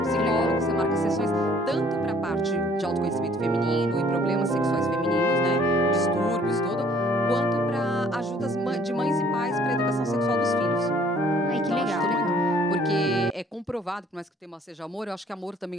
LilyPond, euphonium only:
\new Staff \with { instrumentName = "Euphonium" } { \clef bass \time 3/4 \key c \phrygian \tempo 4 = 108 c8 bes,8 c8 e8 f8 ees8 | e4 g4 f8 c8 | des8 ees8 f8 g8 e4 | \key ees \major f4 f2 |
d8 g8 f8 d8 g8 f8 | g2 aes4 | bes4 f4 g4 | r2. | }